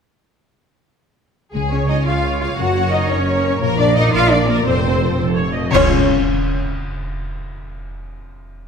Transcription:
1.53 C#2 C#3 G#3 G#4
1.71 C#4 G#4 C#5
1.87 D#4 F4 D#5
2.05 C#2 F4 G#4 F5
2.24 G#4 C#5
2.40 F4 G#4 F5
2.57 F#1 F#2 F#4 A#4 C#5 F#5
2.75 C#4 A#4 C#5
2.91 D#4 F#4 D#5
3.08 F#1 C#4 A#4 C#5
3.27 A#4 C#5
3.44 A#4
3.60 A#1 A#2 A#3 A#4
3.78 D4 A#4 D5
3.95 D#4 F4 D#5
4.12 A#1 F4 A#4 F5
4.30 D4 A#4 D5
4.48 A#3 A#4
4.66 F1 F2 C4 A4 C5
4.84 C4 A4 C5
5.02 F4
5.19 F1 A4
5.37 C5 C#5
5.55 A4 D#5
5.70 C#2 C#3 C#4 F4 C#5, concert bass drum, crash
5.78 G#4 F5

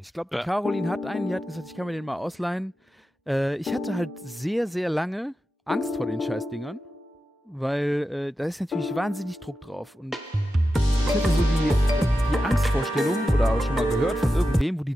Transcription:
0.65 A#3 D4 G4 A4
1.14 A#3 D4 G4 A4
3.66 A#3 D4 G4 A4
5.70 D4 E4 F4 A4
6.19 D4 E4 F4 A4
8.71 D4 E4 F4 A4
10.12 snare
10.33 mid tom
10.54 floor tom
10.75 G1 D3 G3 A#3 D4 G4 A#4, kick, crash, downlifter, shaker
10.93 shaker
11.07 A4 C5 D5, shaker
11.24 A#3 D4 G4 A#4 D5, kick, cross-stick, shaker
11.38 G4 A#4, kick, shaker
11.56 shaker
11.70 G1 A#3 D4 F4 G4 A4, kick, open hi-hat, shaker
11.88 D5, shaker
12.02 A#1, kick, shaker
12.19 shaker
12.33 A#3 D4 E4 G4 A4, cross-stick, shaker
12.51 G1, cross-stick, shaker
12.65 cross-stick, clap, shaker
12.82 G4 A#4, shaker
12.96 A#3 D4 F4 G4 A4 A#4, open hi-hat
13.14 shaker
13.28 G1 A#3 D4 G4 A#4, kick, shaker
13.45 shaker
13.60 A4 C5, shaker
13.77 A#3 D4 G4 A4 A#4 D5, cross-stick, shaker
13.91 G4 A#4, shaker
14.09 shaker
14.22 A1 A#3 D4 F4 G4 A4, kick, open hi-hat, shaker
14.40 shaker
14.54 G1, kick, shaker

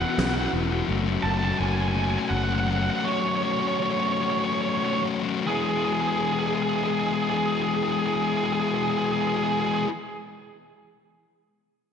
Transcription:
Already playing: E3 B3 E4 F#4
0.02 F#5
0.10 F#5
0.17 B1 F#5, snare, ride
0.25 F#5
0.34 E4 F#4 F#5
0.39 B3 F#5
0.52 E1 E3 B3 E4 F#4
0.70 B3 E4 F#4
0.87 F#1 F#3 A3 C#4 F#4
1.06 A3 C#4 F#4
1.23 F#1 F#3 A3 C#4 A5
1.27 F#4 A5
1.37 F#4 A5
1.42 A3 C#4 A5
1.53 A5
1.58 F#1 F#3 A3 C#4 F#4 G#5
1.66 G#5
1.74 G#5
1.80 G#5
1.88 G#5
1.94 F#3 A3 C#4 F#4 G#5
2.03 G#5
2.10 G#5
2.18 G#5
2.25 G#5
2.29 F#1 F#5
2.37 F#5
2.43 F#5
2.48 A3 C#4 F#4
2.54 F#5
2.60 F#5
2.67 F#3 A3 C#4 F#4 F#5
2.77 F#5
2.83 F#4 F#5
2.88 A3 C#4 F#5
2.99 F#5
3.04 F#3 A3 C#4 F#4 C#5
3.12 C#5
3.20 F#4 C#5
3.24 A3 C#4
3.28 C#5
3.36 C#5
3.42 F#3 A3 C#4 F#4 C#5
3.51 C#5
3.60 C#4 F#4 C#5
3.64 A3 C#5
3.74 C#5
3.80 F#3 A3 C#4 F#4 C#5
3.90 C#5
3.99 C#5
4.06 C#5
4.13 C#5
4.20 F#3 A3 C#4 F#4 C#5
4.30 C#5
4.39 C#5
4.45 C#5
4.53 C#5
4.62 C#5
4.69 C#5
4.77 C#5
4.82 A3 C#4 F#4 C#5
4.93 C#5
5.02 F#3 A3 C#4 F#4
5.23 A3 C#4 F#4
5.46 E3 G#3 B3 E4 G#4
5.54 G#4
5.62 G#4
5.69 G#4
5.78 G#4
5.85 G#4
5.93 G#4
6.01 G#4
6.08 G#4
6.16 G#4
6.23 G#4
6.32 G#4
6.39 G#4
6.46 G#4
6.55 G#4
6.62 G#4
6.69 G#4
6.76 G#4
6.84 G#4
6.92 G#4
6.99 G#4
7.07 G#4
7.14 G#4
7.22 G#4
7.30 G#4
7.37 G#4
7.46 G#4
7.52 G#4
7.62 G#4
7.68 G#4
7.75 G#4
7.83 G#4
7.91 G#4
7.99 G#4
8.06 G#4
8.14 G#4
8.22 G#4
8.28 G#4
8.37 G#4
8.44 G#4
8.53 G#4
8.60 G#4
8.67 G#4
8.75 G#4
8.82 G#4
8.90 G#4
8.98 G#4
9.05 G#4
9.12 G#4
9.21 G#4
9.28 G#4
9.36 G#4
9.43 G#4
9.51 G#4
9.60 G#4
9.66 G#4
9.75 G#4

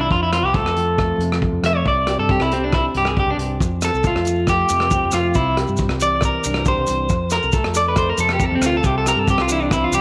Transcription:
Already playing: C4
0.01 E4
0.10 F2 F4, kick
0.23 E4
0.32 C4 F4, cross-stick, closed hi-hat
0.43 C2 G4
0.54 A3 A4, kick
0.64 F2, cross-stick
0.77 F3 C4, closed hi-hat
0.98 A3, kick, cross-stick
1.18 F2 C3 C4, closed hi-hat
1.32 cross-stick
1.42 A4, kick
1.52 F2
1.63 F2 A3 E5, cross-stick, closed hi-hat
1.77 C#5
1.86 C2 C3 D5, kick
2.07 G4, cross-stick, closed hi-hat
2.18 G2 A4
2.29 C4 G4, kick
2.40 C2 E4, cross-stick
2.51 C4 G4, muted nylon-string guitar stroke, closed hi-hat
2.64 D4
2.72 C4 E4, kick, cross-stick
2.94 C2 G2 D4 G4, closed hi-hat
3.05 G#4, cross-stick
3.17 D4 G4, kick
3.26 C2
3.30 D4
3.37 C2 C4, closed hi-hat
3.60 F2, muted nylon-string guitar stroke, kick, maracas
3.82 C4 A4, cross-stick, closed hi-hat, maracas
3.94 C2, maracas
4.04 A3 F4, kick, maracas
4.15 F2, cross-stick
4.25 F3 C4, closed hi-hat, maracas
4.47 A3 G4, kick, cross-stick, maracas
4.68 F2 C3 C4, closed hi-hat, maracas
4.80 cross-stick
4.91 C4, kick, maracas
5.04 F2
5.11 F2 A3 F4, cross-stick, closed hi-hat, maracas
5.34 C2 C3 E4, kick, maracas
5.57 G4, cross-stick, closed hi-hat
5.67 G2, maracas
5.77 C4, kick, maracas
5.89 C2, cross-stick
6.00 E3 G4 D5, closed hi-hat, maracas
6.21 C4, kick, cross-stick, maracas
6.25 A#4
6.43 C2 G2 D4, closed hi-hat, maracas
6.54 cross-stick
6.65 G4 C5, kick, maracas
6.78 C2
6.87 C2 C4, closed hi-hat, maracas
7.09 F2, kick, maracas
7.30 A4 A#4, cross-stick, closed hi-hat, maracas
7.43 C2, maracas
7.52 A3 A4, kick, maracas
7.64 F2, cross-stick
7.74 A4 D5, closed hi-hat, maracas
7.88 B4
7.96 A3 C5, kick, cross-stick, maracas
8.10 A#4
8.18 F2 C3 C4 A4, closed hi-hat, maracas
8.29 cross-stick
8.33 G4
8.40 C4 A4, kick, maracas
8.51 F2
8.55 C4
8.61 D2 A3, cross-stick, closed hi-hat, maracas
8.66 F4
8.77 A4
8.83 C2 C3 G4, kick, maracas
8.98 A4
9.06 G4 A#4, cross-stick, closed hi-hat, maracas
9.16 G2 A4
9.28 C4 G4, kick, maracas
9.37 C2 F4, cross-stick
9.49 E3 D4 E4, closed hi-hat, maracas
9.62 D4
9.71 C4 E4, kick, cross-stick, maracas
9.84 F4
9.92 C2 G2 D4 G4, closed hi-hat, maracas

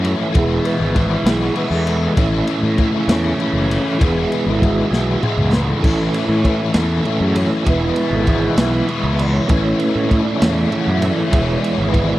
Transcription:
Already playing: F#2 E3 A3 C#4 E4
0.04 A4, ride
0.33 E1 E3 G#3 B3, kick, ride
0.37 G#3 B3 E4 G#4
0.42 B2
0.65 B4, ride
0.80 G#1 G#4
0.94 E3 G#3 B3 E4 B4, kick, ride
1.00 E3
1.25 B1 G#3 B3 E4 G#4, snare, ride
1.29 E3
1.54 E3 G#3 B3 E4, ride
1.59 B4
1.63 B3
1.71 E2
1.75 A4
1.87 A4, ride
2.16 A1 A2 E3 A3 C#4 E4, kick, ride
2.47 ride
2.63 A2
2.77 E3 A3 C#4 E4, kick, ride
2.90 C#3
3.07 E2 A2 E3 A3 C#4 E4, snare, ride
3.37 E3 A3 C#4 E4, ride
3.49 E3
3.53 F#1
3.71 ride
3.99 E1 E3 G#3 B3 E4, kick, ride
4.04 G#4
4.32 ride
4.46 G#1 A4
4.59 E3 G#3 B3 E4 F#4, kick
4.63 ride
4.90 B1 E3 G#3 B3 E4, snare
5.21 E3 G#3 B3 E4 G#4, mid tom
5.37 C#2 A2, mid tom
5.53 B4, snare
5.69 A4
5.81 A1 A2 E3 A3 C#4 E4, kick, crash
5.86 E4
6.00 E3
6.14 ride
6.29 A2
6.33 C#5
6.42 E3 A3 C#4, kick, ride
6.47 E4 B4
6.73 E2 A2 E3 A3 C#4 E4 A4, snare, ride
7.04 E3 A3 C#4 E4, ride
7.21 F#2 G#4
7.36 C#5, ride
7.64 E1 E3 G#3 B3 E4, kick, ride
7.70 E4 B4
7.87 B2
7.96 ride
8.11 G#1 A4
8.26 E3 G#3 B3 E4 G#4, kick, ride
8.51 E3
8.56 B1 E3 G#3 B3 E4 E5, snare, ride
8.60 E4
8.88 E3 G#3 B3 E4, ride
9.04 C#2
9.12 B3
9.19 D5, ride
9.33 C#5
9.47 A1 A2 E3 A3 C#4 E4 B4, kick, ride
9.65 C#5
9.79 B4, ride
9.94 A2 B4
10.09 E3 A3 C#4 E4 C#5, kick, ride
10.23 D5
10.37 C#3 C#4 E4 C#5
10.41 E2 A2 E3 A3, snare, ride
10.52 D5
10.67 E3 E5
10.72 A3 C#4 E4, ride
10.81 F#5
10.88 F#2
10.94 E5
10.99 E3, ride
11.10 D5
11.27 E3 G#3 E5
11.32 E1 G#3 B3 E4, kick, ride
11.41 C#5
11.57 D5
11.64 ride
11.71 C#5
11.78 G#1
11.87 B4
11.92 E3 G#3 B3 E4, kick, ride
12.05 D5

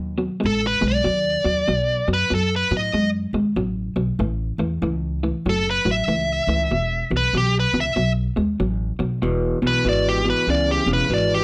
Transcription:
Already playing: D#2 B2 F#3
0.18 B2 F#3
0.40 A1 B2 G#3
0.46 A4
0.67 B4
0.81 B1 B2 G#3
0.88 D5
1.04 D#2 B2 F#3
1.45 D#2 B2 F#3
1.68 B1 B2 F#3
2.08 F#2 B2 F#3
2.13 B4
2.30 F#2 B2 F#3
2.35 A4
2.56 B4
2.71 A2 B2 F#3
2.77 D#5
2.93 F#2 B2 G#3
3.33 D#2 B2 G#3
3.56 A1 B2 F#3
3.96 B1 B2 F#3
4.19 A1 A2 E3
4.58 E2 A2 E3
4.82 C#2 A2 E3
5.23 A2 E3
5.46 F#1 A2 F#3 A4
5.70 B4
5.85 A1 A2 F#3
5.91 E5
6.08 C#2 A2 E3
6.47 C#2 A2 E3
6.71 E1 E2 B2
7.11 B1 E2 B2
7.17 B4
7.33 B1 E2 B2
7.37 G4
7.60 B4
7.73 C#2 E2 B2
7.80 E5
7.96 B1 B2 F#3
8.36 D#2 B2 G#3
8.60 A1 B2 F#3
8.99 B1 B2 F#3
9.22 E1 E2 B2
9.62 B1 E2 B2
9.67 B4
9.85 G#1 E2 B2 D5
10.09 G4
10.24 E2 B2
10.30 B4
10.47 C#2 E2 C#3 D5
10.71 G4
10.86 E1 E2 C#3
10.93 B4
11.10 G#1 E2 B2
11.14 D5
11.34 G4

